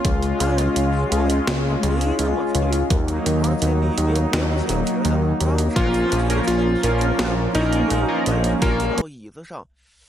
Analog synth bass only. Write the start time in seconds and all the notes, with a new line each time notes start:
0.05 C#2
0.40 C#2
0.76 C#2
1.12 C#2
1.47 C#2
1.83 C#2
2.19 C#2
2.55 C#2
2.90 D#2
3.26 D#2
3.62 D#2
3.98 D#2
4.33 D#2
4.69 D#1
5.05 D#2
5.41 D#2
5.76 A#1
6.12 A#1
6.48 A#1
6.83 A#1
7.19 A#1
7.55 A#1
7.91 A#1
8.26 A#1
8.62 A#1
8.98 A#1